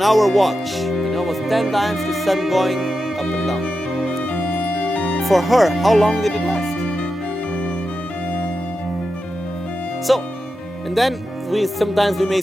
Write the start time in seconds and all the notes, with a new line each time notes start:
Already playing: D4 D#4 G4
0.02 C3 F4 F5
0.25 F4
0.47 D#4
0.70 F2 G4 C5
0.93 F4
1.15 D#4
1.37 C3 D#4
1.60 F4 D5
1.82 F2 F4 D#5
2.06 F4
2.28 G4 D5
2.49 C3 F4 C5
2.70 F4 D5
2.95 D#4
3.16 F2 G4 D#5
3.40 F4
3.62 D#4 D5
3.85 C3 D#4 C5
4.06 F4 D#5
4.28 F2 D4 F4 F5
4.52 F4
4.74 G4
4.96 F2 F4 A#5
5.19 F4 G5
5.42 D#4 F5
5.63 F2 F4 F5
5.86 D#4 G5
6.09 D4
6.31 F2 D4 F5
6.54 F4 D5
6.76 F2 F4
6.98 F4 D#5
7.21 G4 F5
7.43 F2 F4 D5
7.65 F4
7.87 D#4 D#5
8.10 F2 F4 F5
8.33 D#4
8.56 D4
8.77 F2 D4
9.01 F4
9.14 D5
9.22 F2 D#4 F4 C5
9.45 D#4
9.66 F4 F5
9.90 C3 D#4
10.09 D4 D#5
10.33 C4 D5
10.56 F2 C4 C5
10.81 D#4
11.03 D#4
11.25 C3 F4
11.49 G4
11.71 F2 F4 G#4
11.94 D#4 G#4
12.17 F4 D5